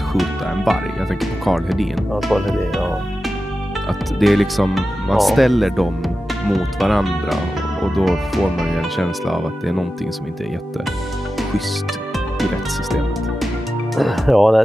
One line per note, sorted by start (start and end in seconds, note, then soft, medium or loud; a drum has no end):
0.00 0.12 D2 medium
0.00 0.66 D3 medium
0.00 2.70 A3 medium
0.00 0.19 A4 loud
0.00 0.68 F#5 medium
0.19 0.37 D2 loud
0.19 0.67 F#4 medium
0.19 snare loud
0.45 0.63 G1 medium
0.70 0.88 A1 loud
0.70 2.72 C3 medium
0.70 2.72 E4 medium
0.70 1.68 A4 medium
0.70 kick loud
0.96 1.13 A1 loud
1.21 1.39 A1 loud
1.21 snare loud
1.47 1.64 A1 loud
1.72 1.90 A1 loud
1.72 kick medium
1.97 2.15 A1 medium
1.97 kick medium
2.23 2.41 A1 loud
2.23 2.75 E4 medium
2.23 snare loud
2.48 2.66 F#1 medium
2.48 kick medium
2.74 2.91 G1 loud
2.74 4.75 D3 medium
2.74 4.75 G3 medium
2.74 4.75 B3 medium
2.74 3.24 F#4 medium
2.74 kick loud
2.99 3.17 G1 loud
3.24 3.42 G1 medium
3.24 3.75 G4 medium
3.24 snare loud
3.50 3.68 G1 loud
3.75 3.93 G1 loud
3.75 4.23 A4 loud
4.01 4.19 G1 medium
4.01 kick medium
4.26 4.44 G1 loud
4.26 4.77 G4 medium
4.26 snare loud
4.52 4.69 G1 medium
4.77 4.95 A#1 loud
4.77 10.83 D3 medium
4.77 6.78 A#3 medium
4.77 6.78 F4 medium
4.77 5.75 A#4 loud
4.77 kick loud
5.02 5.20 A#1 loud
5.28 5.46 A#1 loud
5.28 snare loud
5.53 5.71 A#1 loud
5.79 5.97 A#1 medium
6.04 6.22 A#1 loud
6.04 kick medium
6.30 6.47 A#1 loud
6.30 6.80 F4 medium
6.30 snare loud
6.55 6.73 C2 medium
6.55 kick medium
6.80 6.98 D2 loud
6.80 8.82 A3 medium
6.80 8.82 F#4 medium
6.80 7.04 F#4 medium
6.80 kick loud
7.06 7.24 D2 loud
7.06 7.58 F#4 medium
7.31 7.49 D2 medium
7.31 snare loud
7.57 7.74 D2 medium
7.57 8.04 E4 medium
7.82 8.00 D2 loud
8.07 8.25 D2 loud
8.07 8.55 D4 medium
8.07 kick medium
8.33 8.51 D2 loud
8.33 snare loud
8.58 8.76 F#1 medium
8.58 8.82 D4 medium
8.83 10.85 B3 medium
8.83 10.85 G4 medium
8.83 10.32 B4 medium
10.87 11.05 G1 loud
10.87 10.98 D3 medium
10.87 14.30 D3 medium
10.87 12.88 B3 medium
10.87 12.86 D4 medium
10.87 12.86 G4 medium
10.87 12.88 G4 medium
10.87 12.86 B4 medium
10.87 11.88 B4 medium
10.87 kick loud
10.87 closed hi-hat medium
10.87 crash medium
11.00 11.11 G3 medium
11.12 11.30 G1 loud
11.12 11.23 B3 medium
11.12 closed hi-hat medium
11.25 11.36 D4 loud
11.38 11.56 G1 loud
11.38 snare loud
11.38 closed hi-hat medium
11.51 11.61 G5 medium
11.63 11.90 G2 medium
11.63 11.74 B5 loud
11.63 closed hi-hat medium
11.76 11.87 D6 medium
11.89 12.14 D5 loud
11.89 12.00 B5 medium
11.89 closed hi-hat medium
12.14 12.32 G1 medium
12.14 12.39 C5 medium
12.14 12.25 D5 medium
12.14 kick medium
12.14 closed hi-hat medium
12.27 12.38 D4 medium
12.40 12.57 G1 medium
12.40 12.50 B3 loud
12.40 12.65 B4 medium
12.40 snare loud
12.40 closed hi-hat medium
12.52 12.63 G3 medium
12.65 12.83 G1 medium
12.65 12.76 D3 medium
12.65 13.63 A#4 medium
12.65 closed hi-hat medium
12.90 13.08 A#1 loud
12.90 13.01 D3 medium
12.90 14.30 A#3 medium
12.90 14.30 D4 medium
12.90 14.30 F4 medium
12.90 14.30 A#4 medium
12.90 kick loud
12.90 closed hi-hat medium
13.03 13.14 F3 medium
13.16 13.34 A#1 medium
13.16 13.27 A#3 medium
13.16 closed hi-hat medium
13.29 13.39 D4 loud
13.41 13.59 A#1 loud
13.41 snare loud
13.41 closed hi-hat medium
13.54 13.65 F5 medium
13.67 13.94 A#2 loud
13.67 13.78 A#5 loud
13.67 closed hi-hat medium
13.80 13.90 D6 medium
13.92 14.03 A#5 medium
13.92 closed hi-hat medium
14.18 14.30 A#1 loud
14.18 14.28 D5 medium
14.18 kick medium
14.18 closed hi-hat medium